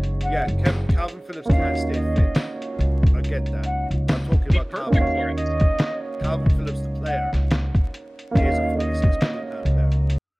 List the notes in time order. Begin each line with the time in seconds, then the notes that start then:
Already playing: F#1 G#3 C#4 D#4 F#4 C#5
0.03 closed hi-hat
0.21 F#5, closed hi-hat
0.47 F#1, closed hi-hat
0.65 snare, closed hi-hat, tambourine
0.89 kick, closed hi-hat
1.08 closed hi-hat
1.33 closed hi-hat
1.45 A#3 C#4
1.50 D#2 D#4 F5, kick, closed hi-hat
1.56 F4 C#5
1.62 F#4
1.75 closed hi-hat
1.94 D#5, closed hi-hat
2.16 kick, closed hi-hat
2.35 snare, closed hi-hat, tambourine
2.62 closed hi-hat
2.79 C#2, closed hi-hat
3.03 kick, closed hi-hat
3.24 closed hi-hat
3.46 closed hi-hat
3.63 F#5, closed hi-hat
3.91 C#2, closed hi-hat
4.08 snare, closed hi-hat, tambourine
4.32 kick, closed hi-hat
4.50 kick, snare, closed hi-hat
4.76 closed hi-hat
4.87 A#3 C#4
4.92 D#2 D#4 F5, kick, closed hi-hat
4.97 F#4 C#5
5.36 D#5, closed hi-hat
5.60 kick, closed hi-hat
5.79 snare, closed hi-hat
6.21 C#2, closed hi-hat
6.46 kick, closed hi-hat
6.67 closed hi-hat
7.06 F#5, closed hi-hat
7.33 C#2, snare, closed hi-hat
7.51 snare, closed hi-hat
7.75 kick, closed hi-hat
7.94 closed hi-hat
8.19 closed hi-hat
8.31 A#3 C#4
8.35 D#2 D#4 F5, kick, closed hi-hat
8.41 F#4 C#5
8.51 D#5
8.78 D#5, closed hi-hat
9.02 kick, closed hi-hat
9.21 snare, closed hi-hat
9.65 C#2, closed hi-hat
9.92 closed hi-hat
10.10 closed hi-hat